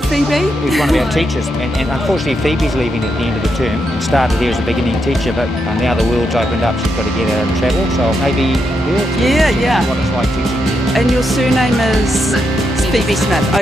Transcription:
<<
  \new Staff \with { instrumentName = "Glockenspiel" } { \time 4/4 \key d \minor \tempo 4 = 71 d'''4 e'''4 f'''8 g'''4 f'''8 | e'''8 g'''8 g'''4 g'''8 a'''8 g'''8 e'''8 | d'''4 e'''4 f'''8 g'''4 f'''8 | e'''8 g'''8 g'''4 g'''8 a'''8 g'''8 e'''8 | }
  \new Staff \with { instrumentName = "Distorted electric guitar" } { \time 4/4 \key d \minor <d a d' f'>8 <d a d' f'>8 <d a d' f'>8 <d a d' f'>8 <d a d' f'>8 <d a d' f'>8 <d a d' f'>8 <d a d' f'>8 | <e a c' e'>8 <e a c' e'>8 <e a c' e'>8 <e a c' e'>8 <e a c' e'>8 <e a c' e'>8 <e a c' e'>8 <e a c' e'>8 | <f g c' f'>8 <f g c' f'>8 <f g c' f'>8 <f g c' f'>8 <f g c' f'>8 <f g c' f'>8 <f g c' f'>8 <f g c' f'>8 | <c e g c' e'>8 <c e g c' e'>8 <c e g c' e'>8 <c e g c' e'>8 <c e g c' e'>8 <c e g c' e'>8 <c e g c' e'>8 <c e g c' e'>8 | }
  \new Staff \with { instrumentName = "Clean electric guitar" } { \clef bass \time 4/4 \key d \minor d8 f8 d8 f8 a8 d8 f8 a8 | e8 g8 g8 c'8 e'8 g8 c'8 e'8 | r8 g8 f8 g8 c'8 f8 g8 c'8 | c8 e8 e8 g8 c'8 e8 g8 c'8 | }
  \new Staff \with { instrumentName = "Overdriven electric guitar" } { \clef bass \time 4/4 \key d \minor r1 | r1 | <f, c f>8 <f, c f>8 <f, c f>8 <f, c f>8 <f, c f>8 <f, c f>8 <f, c f>8 <f, c f>8 | <c g c'>8 <c g c'>8 <c g c'>8 <c g c'>8 <c g c'>8 <c g c'>8 <c g c'>8 <c g c'>8 | }
  \new Staff \with { instrumentName = "Picked electric bass" } { \clef bass \time 4/4 \key d \minor d,2 a,,2 | e,2 e,2 | f,2 c,2 | c,2 g,4 a,,16 b,,16 c,16 d,16 | }
  \new DrumStaff \with { instrumentName = "Drums" } \drummode { \time 4/4 <cymc bd sn tomfh>8. tomfh16 <bd sn>16 tomfh8 tomfh16 <bd sn tomfh>8. tomfh16 <bd sn>8 tomfh16 toml16 | <bd sn tomfh>8. tomfh16 <bd sn>16 tomfh8 tomfh16 <bd sn tomfh>8. tomfh16 <bd sn>8 tomfh16 toml16 | <cymc bd sn tomfh>8 sn16 tomfh16 <bd sn>16 tomfh16 sn16 tomfh16 <bd sn tomfh>8 sn16 tomfh16 <bd sn>8 <sn tomfh>16 toml16 | <bd sn tomfh>16 <sn tomfh>16 <sn toml>16 <sn tomfh>16 <bd sn>16 sn16 <sn toml>16 <sn tomfh>16 <bd sn tomfh>16 sn16 <sn tomfh>16 <sn tomfh>16 <bd sn>16 <sn tomfh>32 sn32 <sn tomfh>32 sn32 <sn toml>32 sn32 | }
>>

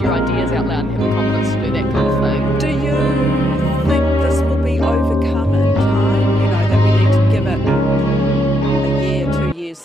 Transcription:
<<
  \new Staff \with { instrumentName = "Tine electric piano" } { \time 6/8 \key aes \major \tempo 4. = 63 <aes bes c' f' bes'>4 r8 <aes c' ees' ges' c''>4 r8 | <aes ees' f' c'' des''>4 r8 <des aes ees' f' ces'' c''>4 r8 | <bes des' ees' g' des''>4 r8 <bes des' ees' g' c''>4 r8 | <g c' ees' g' bes'>4 r8 <aes c' ees' ges' c''>4 r8 |
<aes des' ees' f' bes'>4 r8 <aes des' ees' f' des''>4 r8 | }
  \new Staff \with { instrumentName = "Tine electric piano" } { \clef bass \time 6/8 \key aes \major bes,4. aes,4. | c4. r4. | ees4. r4. | aes,4. aes,4. |
des4. r4. | }
  \new Staff \with { instrumentName = "String section" } { \time 6/8 \key aes \major << { aes4 r8 ees'4 c'8 | aes4. c'4 c'8 | des'4 r4. des'8 | c'4 ees'8 ees'8 des'8 c'8 |
des'4. ees'8 ees'8 des'8 | } \\ { <c des>4. <ges c'>4. | <c f>4. <f ees'>4. | <g bes>4. r4. | <ees g>4. <ges c'>4. |
<f bes>4. r4. | } >> }
  \new Staff \with { instrumentName = "Fingered electric bass" } { \clef bass \time 6/8 \key aes \major bes,,4. aes,,4 c,8 | des,2~ des,8 d,8 | ees,2~ ees,8 g,,8 | aes,,4. aes,,4 c,8 |
des,2~ des,8 d,8 | }
>>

